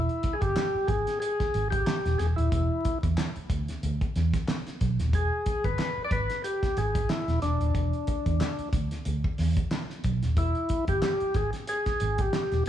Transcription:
0.00 0.35 E4 medium
0.09 closed hi-hat soft
0.23 kick medium
0.23 closed hi-hat medium
0.33 0.42 G#4 medium
0.41 0.54 G1 medium
0.41 0.90 G4 loud
0.41 kick medium
0.41 closed hi-hat soft
0.56 snare loud
0.56 clap loud
0.75 muted fingered electric bass stroke soft
0.88 1.04 G#1 loud
0.88 1.19 G#4 loud
0.88 kick loud
0.88 closed hi-hat medium
1.07 snare soft
1.07 closed hi-hat medium
1.20 1.68 G#4 loud
1.20 closed hi-hat medium
1.40 kick medium
1.40 snare soft
1.40 closed hi-hat soft
1.54 1.82 G#1 medium
1.54 closed hi-hat medium
1.71 2.20 G4 medium
1.71 kick medium
1.71 closed hi-hat medium
1.87 snare loud
1.87 clap medium
2.05 2.17 E1 medium
2.05 snare soft
2.05 closed hi-hat soft
2.18 2.35 E1 medium
2.18 2.27 G#4 medium
2.18 snare soft
2.18 closed hi-hat medium
2.36 2.50 D#1 medium
2.36 2.98 E4 medium
2.36 closed hi-hat soft
2.52 2.68 E1 loud
2.52 kick loud
2.52 closed hi-hat loud
2.85 kick medium
2.85 closed hi-hat medium
3.03 3.15 E2 medium
3.03 kick loud
3.03 closed hi-hat medium
3.18 snare loud
3.18 clap loud
3.36 muted fingered electric bass stroke soft
3.36 closed hi-hat soft
3.50 3.65 D2 medium
3.50 kick loud
3.50 closed hi-hat medium
3.68 snare soft
3.68 closed hi-hat medium
3.83 3.99 D2 loud
3.83 closed hi-hat medium
4.01 kick medium
4.01 closed hi-hat soft
4.16 4.31 E2 medium
4.16 snare soft
4.16 closed hi-hat medium
4.34 kick loud
4.34 snare soft
4.34 closed hi-hat medium
4.48 snare loud
4.48 clap medium
4.67 snare soft
4.67 closed hi-hat soft
4.81 4.96 B1 medium
4.81 kick medium
4.81 closed hi-hat medium
4.99 5.13 D#1 loud
4.99 snare soft
4.99 closed hi-hat soft
5.13 5.29 E1 medium
5.13 5.67 G#4 medium
5.13 kick loud
5.13 closed hi-hat medium
5.46 kick medium
5.46 closed hi-hat medium
5.64 5.76 G1 medium
5.64 6.03 B4 loud
5.64 kick loud
5.64 closed hi-hat soft
5.79 snare loud
5.79 clap loud
5.97 muted fingered electric bass stroke soft
6.05 6.11 D5 medium
6.11 6.27 G#1 medium
6.11 6.42 B4 loud
6.11 kick loud
6.11 closed hi-hat medium
6.30 snare soft
6.30 closed hi-hat medium
6.44 6.78 G4 loud
6.44 closed hi-hat loud
6.63 kick medium
6.63 snare soft
6.63 closed hi-hat soft
6.77 7.05 G#1 medium
6.77 7.11 G#4 medium
6.77 closed hi-hat medium
6.95 kick loud
6.95 closed hi-hat medium
7.09 7.40 E4 medium
7.09 snare loud
7.09 clap medium
7.28 7.40 E1 medium
7.28 snare soft
7.28 closed hi-hat soft
7.42 7.58 E1 loud
7.42 8.69 D4 medium
7.42 snare soft
7.42 closed hi-hat medium
7.60 7.72 D#1 medium
7.60 closed hi-hat soft
7.75 7.90 E1 loud
7.75 kick loud
7.75 closed hi-hat medium
7.93 closed hi-hat soft
8.07 kick medium
8.07 closed hi-hat medium
8.26 8.38 E2 medium
8.26 kick medium
8.26 closed hi-hat soft
8.41 snare loud
8.41 clap medium
8.59 muted fingered electric bass stroke soft
8.59 closed hi-hat soft
8.73 8.88 D2 medium
8.73 kick loud
8.73 closed hi-hat medium
8.91 snare soft
8.91 closed hi-hat soft
9.05 9.21 D2 loud
9.05 closed hi-hat medium
9.24 kick medium
9.38 9.54 E2 medium
9.38 snare soft
9.38 open hi-hat medium
9.57 kick loud
9.57 closed hi-hat medium
9.71 snare loud
9.71 clap medium
9.90 snare soft
10.04 10.20 B1 medium
10.04 kick medium
10.04 closed hi-hat medium
10.23 10.37 D#1 medium
10.23 snare soft
10.23 closed hi-hat soft
10.37 10.52 E1 loud
10.37 10.85 E4 medium
10.37 kick loud
10.37 closed hi-hat medium
10.55 closed hi-hat soft
10.69 kick medium
10.69 closed hi-hat medium
10.88 11.00 G1 medium
10.88 11.37 G4 loud
10.88 kick medium
10.88 closed hi-hat soft
11.02 snare loud
11.02 clap medium
11.20 muted fingered electric bass stroke soft
11.20 closed hi-hat soft
11.34 11.50 G#1 medium
11.34 11.51 G#4 loud
11.34 kick loud
11.34 closed hi-hat medium
11.53 snare soft
11.53 closed hi-hat soft
11.67 12.21 G#4 loud
11.67 closed hi-hat loud
11.86 kick medium
11.86 snare soft
11.86 closed hi-hat soft
12.00 12.29 G#1 medium
12.00 closed hi-hat medium
12.18 12.64 G4 loud
12.18 kick medium
12.18 closed hi-hat medium
12.33 snare loud
12.33 clap medium
12.52 12.64 E1 medium
12.52 snare soft
12.52 closed hi-hat soft

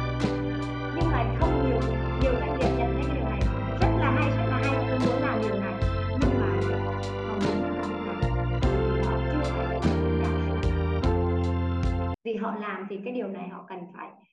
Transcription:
0.00 0.98 B1 medium
0.00 0.18 B2 medium
0.00 0.19 D4 medium
0.00 0.21 D4 medium
0.00 0.23 G4 medium
0.00 0.60 G4 medium
0.00 0.24 B4 medium
0.00 0.58 B4 medium
0.00 0.64 D5 loud
0.20 0.57 G3 soft
0.20 0.57 B3 soft
0.20 0.57 D4 soft
0.20 1.23 D4 medium
0.20 1.24 G4 medium
0.20 1.24 B4 medium
0.20 clap medium
0.20 closed hi-hat medium
0.24 snare loud
0.60 1.37 D4 medium
0.60 1.38 G4 medium
0.60 1.37 B4 loud
0.60 closed hi-hat soft
1.01 1.38 B1 medium
1.01 kick medium
1.01 closed hi-hat medium
1.38 2.58 C2 medium
1.38 2.56 F3 medium
1.38 2.57 A3 soft
1.38 2.57 C4 medium
1.38 2.43 C4 medium
1.38 1.78 F4 medium
1.38 1.78 A4 medium
1.38 1.82 C5 medium
1.38 kick loud
1.38 closed hi-hat medium
1.43 2.59 C3 medium
1.43 2.44 F4 medium
1.43 1.50 G4 medium
1.51 2.48 A4 medium
1.79 2.57 F4 medium
1.79 2.57 A4 medium
1.79 2.63 D5 medium
1.79 closed hi-hat soft
2.21 kick medium
2.21 closed hi-hat medium
2.61 3.38 C2 medium
2.61 3.79 C3 soft
2.61 3.78 E3 soft
2.61 3.78 G3 soft
2.61 3.63 C4 medium
2.61 3.78 C4 medium
2.61 3.78 E4 medium
2.61 3.64 E4 medium
2.61 3.64 G4 medium
2.61 3.38 A4 medium
2.61 clap medium
2.61 closed hi-hat medium
2.65 snare loud
3.03 closed hi-hat soft
3.40 3.79 G#1 medium
3.40 3.82 A#4 medium
3.40 kick medium
3.40 closed hi-hat medium
3.79 5.78 A1 medium
3.79 4.98 A2 medium
3.79 4.97 E3 medium
3.79 4.97 A3 soft
3.79 4.97 C4 medium
3.79 4.83 C4 medium
3.79 4.98 E4 medium
3.79 4.83 E4 medium
3.79 4.58 A4 medium
3.79 4.84 A4 medium
3.79 4.58 C5 medium
3.79 kick loud
3.79 closed hi-hat medium
4.22 closed hi-hat soft
4.59 5.38 A4 medium
4.59 5.39 C5 medium
4.59 5.37 E5 loud
4.63 closed hi-hat medium
5.00 6.03 C4 medium
5.00 6.04 E4 medium
5.00 6.04 C5 medium
5.00 clap medium
5.00 closed hi-hat medium
5.05 snare loud
5.39 6.17 A4 medium
5.39 6.17 C5 medium
5.39 6.24 E5 loud
5.39 closed hi-hat soft
5.82 6.19 F#1 medium
5.82 kick medium
5.82 closed hi-hat medium
6.20 7.42 G1 medium
6.20 7.39 G2 medium
6.20 6.75 F3 medium
6.20 7.24 G3 medium
6.20 6.75 A3 soft
6.20 6.76 B3 medium
6.20 7.24 B3 medium
6.20 7.24 D4 medium
6.20 6.60 F4 medium
6.20 6.61 B4 medium
6.20 6.39 D5 loud
6.20 kick loud
6.20 closed hi-hat medium
6.24 7.25 F4 medium
6.24 6.30 A4 medium
6.32 7.28 B4 medium
6.61 7.38 D4 medium
6.61 7.38 F4 medium
6.61 7.45 B4 loud
6.61 closed hi-hat soft
7.03 closed hi-hat medium
7.41 8.19 F1 medium
7.41 8.58 F3 soft
7.41 8.58 A#3 soft
7.41 8.58 D4 medium
7.41 8.44 D4 medium
7.41 8.59 F4 medium
7.41 8.44 F4 soft
7.41 8.25 A4 medium
7.41 clap medium
7.41 closed hi-hat medium
7.45 8.45 A#4 medium
7.45 snare loud
7.83 closed hi-hat soft
8.21 8.59 B1 medium
8.21 8.36 A#4 medium
8.21 kick medium
8.21 closed hi-hat medium
8.53 8.61 B4 medium
8.61 9.79 C2 medium
8.61 9.79 C3 medium
8.61 9.78 F3 medium
8.61 9.78 A3 soft
8.61 9.78 C4 medium
8.61 9.64 C4 medium
8.61 9.79 F4 medium
8.61 9.64 F4 medium
8.61 9.78 A4 medium
8.61 9.45 C5 medium
8.61 kick loud
8.61 closed hi-hat medium
8.65 8.70 G4 medium
8.72 9.68 A4 medium
9.03 closed hi-hat soft
9.42 9.84 D5 medium
9.42 closed hi-hat medium
9.82 10.59 E2 loud
9.82 11.00 E3 medium
9.82 10.99 G3 soft
9.82 10.84 G3 medium
9.82 10.99 A#3 soft
9.82 10.84 A#3 medium
9.82 10.99 D4 medium
9.82 10.85 D4 medium
9.82 10.85 E4 soft
9.82 10.99 G4 medium
9.82 9.91 A4 soft
9.82 10.66 C5 medium
9.82 snare loud
9.82 clap medium
9.82 closed hi-hat medium
9.92 10.89 A#4 medium
10.24 closed hi-hat soft
10.63 11.00 E2 medium
10.63 11.04 A#4 medium
10.63 kick medium
10.63 closed hi-hat medium
11.01 12.14 F2 medium
11.01 12.14 C3 medium
11.01 12.14 C4 medium
11.01 12.04 C4 medium
11.01 12.14 F4 medium
11.01 12.05 F4 medium
11.01 12.14 A4 medium
11.01 kick loud
11.01 closed hi-hat medium
11.06 12.05 A4 medium
11.43 closed hi-hat soft
11.83 kick medium
11.83 closed hi-hat medium

